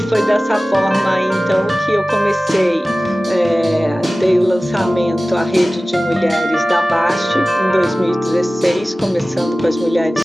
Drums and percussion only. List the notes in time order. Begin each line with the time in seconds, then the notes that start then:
0.15 closed hi-hat
0.54 closed hi-hat
0.75 kick
0.94 cross-stick, closed hi-hat
1.31 closed hi-hat
1.52 kick
1.69 kick, closed hi-hat
2.10 closed hi-hat
2.29 closed hi-hat
2.47 snare, closed hi-hat
2.85 kick, closed hi-hat
3.05 kick
3.24 closed hi-hat
3.45 kick
3.63 closed hi-hat
4.03 snare, closed hi-hat
4.23 kick
4.40 open hi-hat
4.63 closed hi-hat
4.77 kick, closed hi-hat
5.17 closed hi-hat
5.37 closed hi-hat
5.54 snare, closed hi-hat
5.93 closed hi-hat
6.12 kick
6.30 closed hi-hat
6.69 closed hi-hat
6.90 kick
7.09 snare, closed hi-hat
7.46 closed hi-hat
7.83 kick, closed hi-hat
8.25 closed hi-hat
8.61 snare, closed hi-hat
8.99 kick, closed hi-hat
9.20 kick
9.37 closed hi-hat
9.59 kick
9.77 closed hi-hat
10.18 snare, closed hi-hat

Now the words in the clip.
foi dessa forma, então, que eu comecei, é, dei o lançamento à rede de mulheres da Baixe em 2016, começando com as mulheres